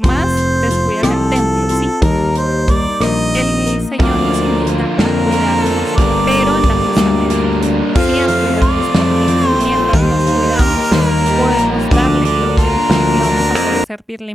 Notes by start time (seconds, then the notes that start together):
0.03 F1 F3 C4 F4 A4 C5, kick, closed hi-hat
0.37 closed hi-hat
0.69 F3 C4 F4 A4, closed hi-hat
1.02 C2 F3 C4 F4 A4, cross-stick, closed hi-hat
1.36 closed hi-hat
1.68 C4 F4 A4, closed hi-hat
2.02 D#2 D#3 G3 A#3 D#4 A#4, kick, closed hi-hat
2.35 C5, closed hi-hat
2.67 G3 A#3 D#4 A#4 D5, kick, closed hi-hat
3.00 A#1 D#3 G3 A#3 D#4 A#4 D#5, cross-stick, closed hi-hat
3.34 closed hi-hat
3.66 A#3 D#4 A#4, closed hi-hat
3.99 D2 D3 F3 A#3 D4 F4 A#4, kick, closed hi-hat
4.03 A#4 D5
4.34 closed hi-hat
4.65 F3 A#3 D4 A#4, closed hi-hat
4.98 F2 D3 F3 A#3 D4 A#4, snare, closed hi-hat
5.30 D3 F3 A#3 F4 A#4, closed hi-hat
5.63 D4 A4 A#4, closed hi-hat
5.67 A#3
5.96 G1 G2 D3 G3 A#3 D4 A#4 D5, kick, closed hi-hat
6.31 closed hi-hat
6.63 G3 A#3 D4 A#4, kick, closed hi-hat
6.97 D2 G2 D3 G3 A#3 D4 A#4, snare, closed hi-hat
7.29 G2 D3 G3 A#3 D4 A#4, closed hi-hat
7.62 G3 A#3 D4 A#4, closed hi-hat
7.95 F2 F3 C4 F4 A4 F5, kick, crash
8.28 F3 A3 C4 F4 A4 F5, closed hi-hat
8.44 C4 F4 A4
8.61 F4 D5, kick, closed hi-hat
8.77 C4 F4 A4
8.94 F2 F3 A3 C4 F4 A4, snare, closed hi-hat
9.27 F3 C4 F4 A4, closed hi-hat
9.43 C4 F4 A4
9.49 C5
9.60 A#1 A3, closed hi-hat
9.77 C4 F4 A4
9.93 D#2 D#3 G3 A#3 D#4 A#4 C5, kick, closed hi-hat
10.26 G3 A#3 D#4 A#4, closed hi-hat
10.42 A#3 D#4 A#4
10.59 G4 A#4, kick, closed hi-hat
10.75 A#3 D#4 A#4
10.92 D#2 D#3 G3 A#3 D#4 A#4, snare, closed hi-hat
11.25 G3 A#3 D#4 A#4, closed hi-hat
11.40 A#3 D#4 A#4
11.57 A#1 A#3, closed hi-hat
11.74 A#3 D#4 A#4
11.90 D2 D3 F3 A#3 D4 A#4 D5, kick, closed hi-hat
12.23 D3 F3 A#3 D4 A#4 D5, closed hi-hat
12.40 A#3 D4 A#4
12.57 F4 A#4, kick, closed hi-hat
12.72 A#3 D4 A#4
12.90 D2 D3 F3 A#3 D4 A#4, snare, closed hi-hat
13.22 F3 A#3 D4 A#4, closed hi-hat
13.39 A#3 D4 A#4
13.55 F2 D3, closed hi-hat
13.72 A#3 D4 A#4